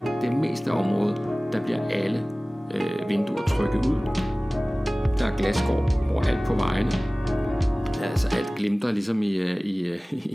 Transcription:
0.01 upright piano A#2 D#3 G#3 C#4
0.06 upright piano F4, hollow-body jazz guitar G#4
0.70 upright piano A#2 D#3 G#3 C#4
0.75 upright piano F4
1.25 upright piano A#2 D#3 G#3 C#4
1.30 upright piano D#4
1.73 upright piano A#2 D#3 G#3 C#4
1.79 upright piano D#4
2.80 hollow-body jazz guitar G#4
2.99 upright piano A#4 D#5
3.15 upright piano G#4 C#5
3.34 upright piano F4 A#4, hollow-body jazz guitar A#4
3.46 sub bass G#1, upright piano A#2 D#3 G#3 C#4, ambient pad C#5 F#5 A#5 C#6, kick, closed hi-hat
3.51 upright piano F#4, hollow-body jazz guitar B4
3.83 closed hi-hat
4.02 sub bass F1, upright piano A#2 D#3 G#3 C#4
4.07 upright piano G#4
4.15 snare, closed hi-hat
4.50 upright piano A#2 D#3 G#3 C#4, closed hi-hat
4.55 upright piano D#4
4.72 sub bass F#1
4.86 hollow-body jazz guitar G#4, closed hi-hat
5.05 kick
5.19 closed hi-hat
5.43 hollow-body jazz guitar F#4, closed hi-hat
5.52 sub bass C#2, upright piano A#2 D#3 G#3, hollow-body jazz guitar A#4, closed hi-hat
5.56 upright piano C#4 F4, snare
5.88 kick, closed hi-hat
6.20 sub bass F#1, upright piano A#2 D#3 G#3 C#4, ambient pad G#4 F5 G#5, kick, closed hi-hat
6.25 upright piano F#4
6.59 closed hi-hat
6.91 snare, closed hi-hat
7.25 upright piano A#2 D#3 G#3, closed hi-hat
7.29 upright piano C#4 D#4
7.44 sub bass G#1, upright piano A2 D#3 G#3 C#4
7.49 upright piano A#2 F4
7.61 sub bass F#1, kick, closed hi-hat
7.94 closed hi-hat
8.16 kick, closed hi-hat
8.30 hollow-body jazz guitar G#4, snare, closed hi-hat

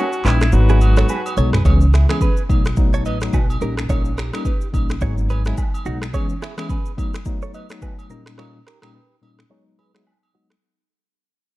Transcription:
Already playing: horn section G3 C#4 A#4 C#5, alto saxophone F#4
0.13 shaker
0.25 upright bass A#1, tine electric piano G3 A#3 C#4 D#4, alto saxophone E4, clean electric guitar G4 B4, clap, high agogo, shaker
0.41 finger snap, cross-stick, shaker
0.52 upright bass G#1, tine electric piano F#3 G#3 B3 D#4, horn section B3 F#4 G#4 B4, alto saxophone F#4, shaker
0.69 clean electric guitar E4 G#4, shaker
0.81 high agogo, shaker
0.96 tine electric piano F#3 G#3 B3 D#4, clean electric guitar A4 C#5, finger snap, cross-stick, shaker
1.09 clean electric guitar G#4 B4, low woodblock, shaker
1.26 high agogo, shaker
1.37 upright bass B1, tine electric piano F#3 G#3 B3 D#4, clean electric guitar A4 C#5, shaker
1.53 clean electric guitar G#4 B4, finger snap, cross-stick, mid tom, shaker
1.65 upright bass C#2, tine electric piano E3 G#3 B3 C#4, clean electric guitar G#4 C#5, kick, high agogo, shaker
1.81 shaker
1.94 clean electric guitar E4 G#4, finger snap, cross-stick, shaker
2.09 tine electric piano E3 G#3 B3 C#4, clean electric guitar E4 G#4, finger snap, cross-stick, high agogo, shaker
2.21 clean electric guitar G#4 B4, kick, shaker
2.37 shaker
2.49 upright bass B1, tine electric piano F#3 A3 B3 D#4, kick, high agogo, shaker
2.65 finger snap, cross-stick, shaker
2.77 tine electric piano F#3 A3 B3 D#4, kick, shaker
2.93 clean electric guitar A4 C#5, shaker
3.05 upright bass A1, clean electric guitar B4 D#5, high agogo, shaker
3.21 tine electric piano F#3 A3 B3 D#4, finger snap, cross-stick, shaker
3.33 upright bass B1, clean electric guitar F#4 B4, kick, low woodblock, shaker
3.50 high agogo, shaker
3.61 upright bass A#1, tine electric piano G3 A#3 C#4 D#4, clean electric guitar G4 A#4, shaker
3.77 finger snap, cross-stick, shaker
3.89 upright bass A#1, tine electric piano G3 A#3 C#4 D#4, clean electric guitar A#4 C#5, kick, high agogo, shaker
4.05 shaker
4.18 clean electric guitar G4 A#4, finger snap, cross-stick, shaker
4.33 tine electric piano G3 A#3 C#4 D#4, clean electric guitar G4 A#4, finger snap, cross-stick, high agogo, shaker
4.45 clean electric guitar G4 B4, kick, shaker
4.61 shaker
4.73 upright bass A#1, tine electric piano G3 A#3 C#4 D#4, kick, high agogo, shaker
4.89 finger snap, cross-stick, shaker
5.01 upright bass G#1, tine electric piano F#3 G#3 B3 D#4, clean electric guitar G#4 C#5, kick, shaker
5.18 shaker
5.30 clean electric guitar G#4 B4, high agogo, shaker
5.45 tine electric piano F#3 G#3 B3 D#4, clean electric guitar E4 G#4, finger snap, cross-stick, shaker
5.57 kick, low woodblock, shaker
5.74 high agogo, shaker
5.85 upright bass B1, tine electric piano F#3 G#3 B3 D#4, clean electric guitar D#4 F#4, shaker
6.02 finger snap, cross-stick, shaker
6.13 tine electric piano E3 G#3 B3 C#4, clean electric guitar G#4 C#5, kick, high agogo, shaker
6.29 shaker
6.42 clean electric guitar E4 G#4, finger snap, cross-stick, shaker
6.58 tine electric piano E3 G#3 B3 C#4, clean electric guitar E4 G#4, finger snap, cross-stick, high agogo, shaker
6.70 clean electric guitar G#4 B4, kick, shaker
6.86 shaker
6.97 tine electric piano F#3 A3 B3 D#4, kick, high agogo, shaker
7.14 finger snap, cross-stick, shaker
7.25 tine electric piano F#3 A3 B3 D#4, kick, shaker
7.42 clean electric guitar A4 C#5, shaker
7.54 clean electric guitar B4 D#5, high agogo, shaker
7.69 tine electric piano F#3 A3 B3 D#4, finger snap, cross-stick, shaker
7.82 clean electric guitar F#4 B4, kick, low woodblock, shaker
7.99 high agogo, shaker
8.10 tine electric piano A#2 G3 A#3 C#4 D#4, clean electric guitar G4 A#4, shaker
8.26 finger snap, cross-stick, shaker
8.38 tine electric piano A#2 G3 A#3 C#4 D#4, clean electric guitar A#4 C#5, finger snap, cross-stick, high agogo
8.67 clean electric guitar G4 A#4, finger snap, cross-stick
8.82 tine electric piano A#2 G3 A#3 C#4 D#4, clean electric guitar G4 A#4, finger snap, cross-stick, high agogo
8.95 clean electric guitar G4 B4
9.22 tine electric piano A#2 G3 A#3 C#4 D#4, high agogo
9.39 finger snap, cross-stick
9.50 tine electric piano F#3 G#3 B3 D#4, clean electric guitar G#4 C#5
9.79 clean electric guitar G#4 B4, high agogo
9.94 tine electric piano F#3 G#3 B3 D#4, clean electric guitar E4 G#4, finger snap, cross-stick
10.07 low woodblock
10.23 high agogo
10.34 tine electric piano F#3 G#3 B3 D#4, clean electric guitar D#4 F#4
10.50 finger snap, cross-stick

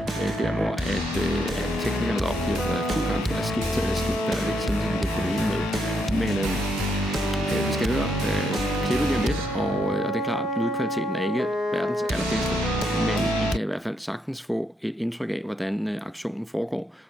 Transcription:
Already playing: clean electric guitar A2 C#4 E4
0.07 picked electric bass A1, clean electric guitar A4, snare, open hi-hat
0.26 snare
0.43 picked electric bass A1, clean electric guitar E4
0.78 picked electric bass E1, clean electric guitar E2, distorted electric guitar E2 B2 E3, kick, crash
1.14 picked electric bass E1, distorted electric guitar E2 B2 E3, clean electric guitar E3, open hi-hat
1.48 picked electric bass E1, distorted electric guitar E2 B2 E3, bassoon G#3, clean electric guitar B3, snare, open hi-hat
1.84 picked electric bass B1, distorted electric guitar E2 B2 E3, clean electric guitar G#3, open hi-hat
2.18 picked electric bass E1, distorted electric guitar E2 B2 E3, bassoon C#4, clean electric guitar E4, kick, open hi-hat
2.55 distorted electric guitar E2 B2 E3, clean electric guitar G#3, bassoon B3, open hi-hat
2.89 picked electric bass G#1, distorted electric guitar E2 B2 E3, clean electric guitar B3, snare, open hi-hat
3.25 picked electric bass A1, distorted electric guitar A2 E3 A3, clean electric guitar A2, bassoon A3, kick, open hi-hat
3.61 picked electric bass E1, clean electric guitar A2, distorted electric guitar A2 E3 A3, open hi-hat
3.65 bassoon A3
3.96 distorted electric guitar A2 E3 A3, clean electric guitar A3, open hi-hat
4.32 picked electric bass A1, distorted electric guitar A2 E3 A3, clean electric guitar E4, snare, open hi-hat
4.67 picked electric bass A1, distorted electric guitar A2 E3 A3, clean electric guitar C#4, kick, open hi-hat
5.02 picked electric bass E2, distorted electric guitar A2 E3 A3, clean electric guitar A4, kick, open hi-hat
5.38 picked electric bass A1, distorted electric guitar A2 E3 A3, clean electric guitar C#4, open hi-hat
5.73 picked electric bass A1, distorted electric guitar A2 E3 A3, clean electric guitar E4, snare, open hi-hat
6.08 picked electric bass G1, distorted electric guitar G2 D3 G3, clean electric guitar G2, kick, open hi-hat
6.26 snare
6.43 picked electric bass G1, distorted electric guitar G2 D3 G3, clean electric guitar G2, open hi-hat
6.78 picked electric bass G1, distorted electric guitar G2 D3 G3, clean electric guitar G3, open hi-hat
7.14 picked electric bass G1, distorted electric guitar G2 D3 G3, bassoon G3, snare, open hi-hat
7.49 picked electric bass D2, distorted electric guitar G2 D3 G3, clean electric guitar B3, open hi-hat
7.82 picked electric bass G1, bassoon C#4, kick, open hi-hat
7.87 distorted electric guitar G2 D3 G3, clean electric guitar G4
8.20 distorted electric guitar G2 D3 G3, clean electric guitar B3, open hi-hat
8.52 bassoon B3, snare, open hi-hat
8.57 picked electric bass G1, distorted electric guitar G2 D3 G3, clean electric guitar D4
8.91 picked electric bass F1, distorted electric guitar G2 D3 G3, clean electric guitar B3, open hi-hat
9.23 bassoon C#4, kick, crash
11.39 bassoon G#3
12.09 picked electric bass B0, distorted electric guitar B1 F#2 B2, bassoon A3, kick, crash
12.46 crash
12.64 bassoon B3
12.81 picked electric bass A1, distorted electric guitar A2 E3 A3, snare, crash
13.17 bassoon E4, snare, crash
13.52 picked electric bass D1, distorted electric guitar D2 A2 D3, bassoon D#4, kick, crash

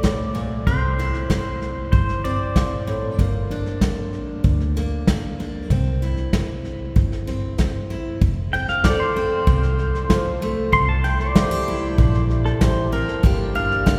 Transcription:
Already playing: fingered electric bass C2, steel-string acoustic guitar A3 C4, pedal steel guitar D5
0.03 steel-string acoustic guitar A2, kick, snare, hi-hat pedal
0.35 steel-string acoustic guitar A#2, snare
0.67 fingered electric bass C2, steel-string acoustic guitar C3 C4, pedal steel guitar C5, kick, snare
0.98 steel-string acoustic guitar E4, snare
1.14 snare
1.30 steel-string acoustic guitar E3, kick, snare, hi-hat pedal
1.62 snare
1.92 fingered electric bass G1, steel-string acoustic guitar G2, pedal steel guitar C5, kick, snare
2.09 snare
2.24 steel-string acoustic guitar C4, pedal steel guitar D5, snare
2.56 steel-string acoustic guitar A#2, kick, snare, hi-hat pedal
2.87 steel-string acoustic guitar A2, snare
3.19 fingered electric bass G1, steel-string acoustic guitar G2 A#3, kick, snare
3.50 steel-string acoustic guitar D4, snare
3.66 snare
3.81 steel-string acoustic guitar G3, kick, snare, hi-hat pedal
4.13 snare
4.44 fingered electric bass D2, steel-string acoustic guitar D3, kick, snare
4.60 snare
4.76 steel-string acoustic guitar A#3, snare
5.07 steel-string acoustic guitar G3, kick, snare, hi-hat pedal
5.39 steel-string acoustic guitar D4, snare
5.70 fingered electric bass C2, steel-string acoustic guitar C3 C4, kick, snare
6.02 steel-string acoustic guitar E4, snare
6.17 snare
6.33 steel-string acoustic guitar E3, kick, snare, hi-hat pedal
6.64 snare
6.96 fingered electric bass G1, steel-string acoustic guitar G2, kick, snare
7.12 snare
7.27 steel-string acoustic guitar C4, snare
7.58 steel-string acoustic guitar E3, kick, snare, hi-hat pedal
7.90 steel-string acoustic guitar E4, snare
8.21 fingered electric bass F1, steel-string acoustic guitar F2, kick, snare
8.53 steel-string acoustic guitar C4, pedal steel guitar G5, snare
8.68 pedal steel guitar F5, snare
8.83 steel-string acoustic guitar F3 A4, grand piano F4 A4 C5, pedal steel guitar D5, kick, snare, hi-hat pedal
9.00 pedal steel guitar C5
9.16 steel-string acoustic guitar C4, pedal steel guitar C5, snare
9.47 fingered electric bass C2, steel-string acoustic guitar C3, kick, snare
9.63 snare
9.79 snare
9.94 snare
10.09 steel-string acoustic guitar F3, grand piano F4 A4 C5, kick, snare, hi-hat pedal
10.41 steel-string acoustic guitar A3, snare
10.72 fingered electric bass C2, steel-string acoustic guitar C3, pedal steel guitar C6, kick, snare
10.89 pedal steel guitar A5
11.04 steel-string acoustic guitar E4, pedal steel guitar G5, snare
11.19 pedal steel guitar D5, snare
11.34 steel-string acoustic guitar E3 F4, grand piano E4 G4 C5, kick, snare, hi-hat pedal
11.51 steel-string acoustic guitar G4
11.67 steel-string acoustic guitar E4, snare
11.98 fingered electric bass A#1, steel-string acoustic guitar G2, kick, snare
12.14 snare
12.30 snare
12.45 pedal steel guitar A4, snare
12.60 fingered electric bass A1, steel-string acoustic guitar E3, grand piano E4 G4 C5, pedal steel guitar C5, kick, snare, hi-hat pedal
12.92 steel-string acoustic guitar C4, pedal steel guitar A#4, snare
13.08 snare
13.23 fingered electric bass G1, steel-string acoustic guitar G2 G3 A#3 D4 G4, kick, snare
13.55 steel-string acoustic guitar D4, pedal steel guitar F5, snare
13.71 snare
13.86 steel-string acoustic guitar G3 G4, grand piano D4 G4 A#4, kick, snare, hi-hat pedal

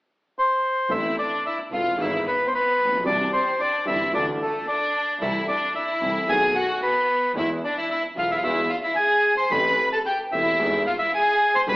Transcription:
0.39 bandoneon C5
0.89 double bass A1, grand piano A1 A2 E3 B3 C4 A4, violin section E4, bandoneon E5
1.19 violin section D4, bandoneon D5
1.46 violin section E4, bandoneon E5
1.71 double bass E1, grand piano E1 E2 E3 B3 C4 A4, violin section F4, bandoneon F5
1.98 double bass G#1, grand piano G#1 G#2 E3 G#3 B3 G#4, violin section E4, bandoneon E5
2.27 violin section B3, bandoneon B4
2.45 violin section C4, bandoneon C5
2.53 violin section B3, bandoneon B4
2.79 double bass A#1
2.85 grand piano A1
2.91 grand piano A#1
2.97 grand piano B1
3.04 double bass C2, grand piano C2 C3 E3 G3 C4 G4, violin section D4, bandoneon D5
3.33 violin section C4, bandoneon C5
3.60 violin section D4, bandoneon D5
3.85 grand piano G1 G2 E3 G3 C4 G4, double bass G1, violin section E4, bandoneon E5
4.13 grand piano D2 D3 E3 A3 D4 F4, double bass D2, violin section D4, bandoneon D5
4.42 violin section A3, bandoneon A4
4.68 violin section D4, bandoneon D5
5.20 double bass C2, grand piano C2 C3 E3 A3 C4 A4, violin section E4, bandoneon E5
5.48 violin section D4, bandoneon D5
5.75 violin section E4, bandoneon E5
6.01 double bass C2, grand piano C2 C3 E3 A3 C4 A4
6.28 double bass B1, grand piano B1 B2 D#3 A3 B3 F#4, violin section G#4, bandoneon G#5
6.55 violin section F#4, bandoneon F#5
6.83 violin section B3, bandoneon B4
7.34 double bass E2, grand piano E2 E3 G#3 B3 G#4, violin section E4, bandoneon E5
7.64 violin section D4, bandoneon D5
7.77 violin section E4, bandoneon E5
7.91 violin section E4, bandoneon E5
8.15 double bass B1, grand piano B1 B2 E3 G#3 B3 G#4, violin section F4, bandoneon F5
8.31 violin section E4, bandoneon E5
8.37 violin section F4, bandoneon F5
8.42 double bass E2, grand piano E2 E3 G#3 B3 G#4, violin section E4, bandoneon E5
8.70 violin section F4, bandoneon F5
8.83 violin section E4, bandoneon E5
8.96 violin section G#4, bandoneon G#5
9.37 violin section C5, bandoneon C6
9.51 double bass A1, grand piano A1 A2 E3 A3 C4 G4, violin section B4, bandoneon B5
9.92 violin section A4, bandoneon A5
10.06 violin section G4, bandoneon G5
10.32 double bass E1, grand piano E1 E2 E3 A3 C4 G4, violin section E4, bandoneon E5
10.59 grand piano G#1 G#2 E3 G#3 B3 G#4, double bass G#1
10.87 violin section F4, bandoneon F5
10.99 violin section E4, bandoneon E5
11.14 violin section G#4, bandoneon G#5
11.55 violin section C5, bandoneon C6
11.67 grand piano G1 G2 D3 G3 B3 G4, double bass G1, violin section B4, bandoneon B5

